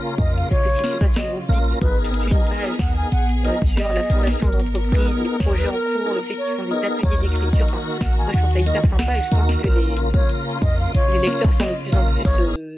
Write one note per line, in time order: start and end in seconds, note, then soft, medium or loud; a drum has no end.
0.00 1.79 C#3 medium
0.00 0.15 A#3 medium
0.00 0.15 C#4 medium
0.00 0.15 F4 medium
0.00 1.79 F4 medium
0.00 0.15 A#4 medium
0.18 0.43 F2 loud
0.18 0.48 A#3 medium
0.18 0.49 C#4 medium
0.18 0.49 F4 medium
0.18 0.49 A#4 medium
0.18 0.34 D#5 medium
0.18 kick medium
0.36 0.50 F5 medium
0.51 0.76 A#1 loud
0.51 0.98 C#5 loud
0.83 0.98 A#3 medium
0.83 0.98 C#4 medium
0.83 0.98 F4 medium
0.83 0.98 A#4 medium
0.83 snare medium
1.01 kick medium
1.16 1.32 D#5 medium
1.16 cross-stick medium
1.16 snare loud
1.49 1.74 A#1 medium
1.49 1.79 A#3 medium
1.49 1.79 C#4 medium
1.49 1.79 F4 medium
1.49 1.79 A#4 medium
1.49 1.64 F5 medium
1.81 2.31 G#1 loud
1.81 2.27 B3 medium
1.81 6.99 B3 medium
1.81 2.27 D#4 medium
1.81 2.27 G#4 medium
1.81 4.40 G#4 medium
1.81 2.27 A#4 loud
1.81 1.97 B4 loud
1.81 kick loud
1.81 closed hi-hat medium
2.14 closed hi-hat medium
2.31 2.76 B3 medium
2.31 2.76 D#4 medium
2.31 2.76 G#4 medium
2.31 2.76 A#4 medium
2.31 2.45 D#5 medium
2.31 kick loud
2.47 closed hi-hat medium
2.79 3.04 D#2 medium
2.79 3.09 B3 medium
2.79 3.09 D#4 medium
2.79 3.10 G#4 medium
2.79 3.10 A#4 medium
2.79 2.95 F#5 medium
2.79 kick medium
2.79 snare loud
2.79 closed hi-hat medium
2.97 3.10 G#5 medium
3.12 3.50 A#1 medium
3.12 3.28 F#5 medium
3.12 closed hi-hat medium
3.29 closed hi-hat soft
3.44 3.59 B3 medium
3.44 3.59 D#4 medium
3.44 3.59 G#4 medium
3.44 3.59 A#4 medium
3.44 3.60 D#5 medium
3.44 closed hi-hat medium
3.62 3.98 G#1 loud
3.62 kick medium
3.77 4.24 D#5 medium
3.77 cross-stick medium
3.77 snare loud
3.77 closed hi-hat medium
4.09 4.35 A#1 medium
4.09 4.40 B3 medium
4.09 4.40 D#4 medium
4.09 4.40 G#4 medium
4.09 4.40 A#4 medium
4.09 closed hi-hat medium
4.27 snare medium
4.42 4.92 G#1 loud
4.42 7.01 A#4 medium
4.42 4.58 A#4 medium
4.42 kick loud
4.42 closed hi-hat medium
4.59 closed hi-hat medium
4.75 closed hi-hat medium
4.92 5.36 B3 medium
4.92 5.37 D#4 medium
4.92 5.37 G#4 medium
4.92 5.37 A#4 medium
4.92 5.06 B4 medium
4.92 kick loud
5.08 closed hi-hat medium
5.25 closed hi-hat medium
5.40 5.65 D#2 medium
5.40 5.70 B3 medium
5.40 5.70 D#4 medium
5.40 5.70 G#4 medium
5.40 5.71 A#4 medium
5.40 5.56 C#5 medium
5.40 kick medium
5.40 snare loud
5.40 closed hi-hat medium
5.58 5.71 B4 medium
5.73 6.20 A#4 loud
6.05 6.20 B3 medium
6.05 6.20 D#4 medium
6.05 6.20 G#4 medium
6.05 6.20 A#4 medium
6.38 6.54 C#5 medium
6.70 7.01 B3 medium
6.70 7.01 D#4 medium
6.70 7.01 G#4 medium
6.70 7.01 A#4 medium
6.70 6.86 D#5 medium
7.03 7.53 D#2 loud
7.03 9.62 D#3 medium
7.03 7.49 A#3 medium
7.03 7.49 D#4 medium
7.03 9.62 F#4 medium
7.03 7.49 F#4 medium
7.03 7.49 A#4 loud
7.03 7.19 C#5 loud
7.03 kick loud
7.03 closed hi-hat medium
7.03 crash medium
7.36 closed hi-hat medium
7.53 7.97 A#3 medium
7.53 7.97 D#4 medium
7.53 7.97 F#4 medium
7.53 7.98 A#4 medium
7.53 7.67 D#5 medium
7.53 kick loud
7.68 closed hi-hat medium
8.01 8.26 A#1 loud
8.01 8.31 A#3 medium
8.01 8.31 D#4 medium
8.01 8.31 F#4 medium
8.01 8.31 A#4 medium
8.01 8.17 F#5 medium
8.01 kick medium
8.01 snare loud
8.01 closed hi-hat medium
8.18 8.32 G#5 medium
8.34 8.72 D#2 loud
8.34 8.49 F#5 medium
8.34 closed hi-hat medium
8.51 closed hi-hat medium
8.66 8.80 A#3 medium
8.66 8.80 D#4 medium
8.66 8.81 F#4 medium
8.66 8.81 A#4 medium
8.66 8.82 D#5 medium
8.66 closed hi-hat medium
8.84 9.20 C#2 medium
8.84 kick medium
8.99 9.46 F#5 medium
8.99 cross-stick medium
8.99 snare loud
8.99 closed hi-hat medium
9.31 9.56 D#2 medium
9.31 9.62 A#3 medium
9.31 9.62 D#4 medium
9.31 9.62 F#4 medium
9.31 9.62 A#4 medium
9.31 closed hi-hat medium
9.49 snare medium
9.64 10.14 A#1 loud
9.64 12.22 C#3 medium
9.64 10.10 A#3 medium
9.64 10.10 C#4 medium
9.64 12.22 F4 medium
9.64 10.10 F4 medium
9.64 9.80 A#4 medium
9.64 10.10 A#4 loud
9.64 kick loud
9.64 closed hi-hat medium
9.97 closed hi-hat medium
10.14 10.58 A#3 medium
10.14 10.58 C#4 medium
10.14 10.58 F4 medium
10.14 10.58 A#4 medium
10.14 10.28 C#5 medium
10.14 kick medium
10.29 closed hi-hat medium
10.62 10.87 F2 medium
10.62 10.92 A#3 medium
10.62 10.92 C#4 medium
10.62 10.92 F4 medium
10.62 10.92 A#4 medium
10.62 10.77 D#5 medium
10.62 kick medium
10.62 closed hi-hat medium
10.79 10.93 F5 medium
10.95 11.19 A#1 loud
10.95 11.41 C#5 loud
10.95 closed hi-hat medium
11.12 closed hi-hat medium
11.27 11.41 A#3 medium
11.27 11.41 C#4 medium
11.27 11.41 F4 medium
11.27 11.42 A#4 medium
11.27 snare medium
11.27 closed hi-hat medium
11.44 kick medium
11.60 11.75 D#5 medium
11.60 cross-stick loud
11.60 snare loud
11.60 closed hi-hat medium
11.92 12.17 A#1 loud
11.92 12.22 A#3 medium
11.92 12.23 C#4 medium
11.92 12.23 F4 medium
11.92 12.23 A#4 medium
11.92 12.08 F5 medium
11.92 closed hi-hat medium
12.25 12.56 G#1 loud
12.25 12.56 B3 medium
12.25 12.56 D#4 medium
12.25 12.56 G#4 medium
12.25 12.56 A#4 medium
12.25 12.40 C#5 loud
12.25 kick loud
12.25 closed hi-hat medium